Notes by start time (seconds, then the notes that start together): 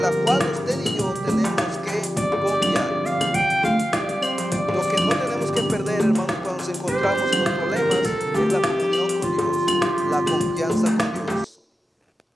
Already playing: G1 A#4
0.11 G3, shaker
0.25 G2 D3 G3 C4, open hi-hat, claves, shaker
0.29 F4
0.40 kick, snare, open hi-hat, shaker
0.56 open hi-hat, djembe tone
0.69 G1, shaker
0.85 G1, open hi-hat, djembe tone, claves, shaker
0.99 C2 G4, kick, open hi-hat, shaker
1.14 G3, open hi-hat
1.27 D2 C4, djembe tone, djembe bass, shaker
1.44 F3, open hi-hat, djembe slap, shaker
1.57 G3, kick, snare, open hi-hat, shaker
1.74 open hi-hat, djembe slap
1.87 djembe slap, shaker
2.03 open hi-hat, shaker
2.15 G1 C4 C5 D5, kick, open hi-hat, shaker
2.32 djembe slap, djembe bass
2.46 G4, shaker
2.60 G2 D3 G3 C4 F4, open hi-hat, claves, shaker
2.75 C4, kick, snare, open hi-hat, shaker
2.90 F3, djembe tone
3.04 G1 G3 F5, shaker
3.21 G1, open hi-hat, djembe tone, claves, shaker
3.34 C2 G5, kick, open hi-hat, shaker
3.50 open hi-hat
3.62 D2 D3 G3 C4 F4 F5, djembe slap, djembe tone, shaker
3.80 open hi-hat, shaker
3.93 G4 D5, kick, snare, open hi-hat, shaker
4.09 G3, open hi-hat, djembe tone
4.22 C4 C5, claves, shaker
4.38 F3, open hi-hat, djembe slap, shaker
4.52 G1 G3 D5, kick, open hi-hat, shaker
4.68 djembe slap, djembe bass
4.82 shaker
4.95 G2 D3 G3 C4, open hi-hat, claves, shaker
4.99 F4
5.11 kick, snare, open hi-hat, shaker
5.27 open hi-hat, djembe tone
5.40 G1 G4, shaker
5.55 G1 G3, open hi-hat, djembe tone, claves, shaker
5.69 C2 C4, kick, open hi-hat, shaker
5.86 F3, open hi-hat
5.99 D2 G3, djembe tone, djembe bass, shaker
6.15 open hi-hat, djembe slap, shaker
6.29 kick, snare, open hi-hat, shaker
6.45 open hi-hat, djembe slap
6.59 djembe slap, shaker
6.74 open hi-hat, shaker
6.87 G1 G4 C5, kick, open hi-hat, shaker
7.03 G3, djembe slap, djembe bass
7.17 C4, shaker
7.30 G2 D3 F3 G3 C4 F4, open hi-hat, claves, shaker
7.46 G3, kick, snare, open hi-hat, shaker
7.63 djembe tone
7.76 G1 A#4, shaker
7.91 G1, open hi-hat, djembe tone, claves, shaker
8.05 C2 A4, kick, open hi-hat, shaker
8.21 open hi-hat
8.33 D2 D3 G3 C4 F4 G4, djembe slap, djembe tone, shaker
8.49 G3, open hi-hat, shaker
8.63 C4, kick, snare, open hi-hat, shaker
8.79 F3, open hi-hat, djembe tone
8.93 G3, claves, shaker
9.09 open hi-hat, djembe slap, shaker
9.22 G1 F4, kick, open hi-hat, shaker
9.38 open hi-hat, djembe slap, djembe bass
9.53 shaker
9.66 G2 D3 G3 C4 F4, open hi-hat, claves, shaker
9.81 G4, kick, snare, open hi-hat, shaker
9.96 G3, open hi-hat, djembe tone
10.11 G1 C4, shaker
10.26 G1 F3, open hi-hat, djembe tone, claves, shaker
10.40 C2 G3, kick, open hi-hat, shaker
10.57 open hi-hat
10.70 D2, djembe tone, djembe bass, shaker
10.86 open hi-hat, djembe slap, shaker
10.99 kick, snare, open hi-hat, shaker
11.15 G2, open hi-hat, djembe slap
11.28 F1 G4, djembe slap, shaker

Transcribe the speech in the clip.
la cual usted y yo tenemos que confiar. Lo que no tenemos que perder, hermanos, cuando nos encontramos en los problemas es la comunión con Dios, la confianza con Dios.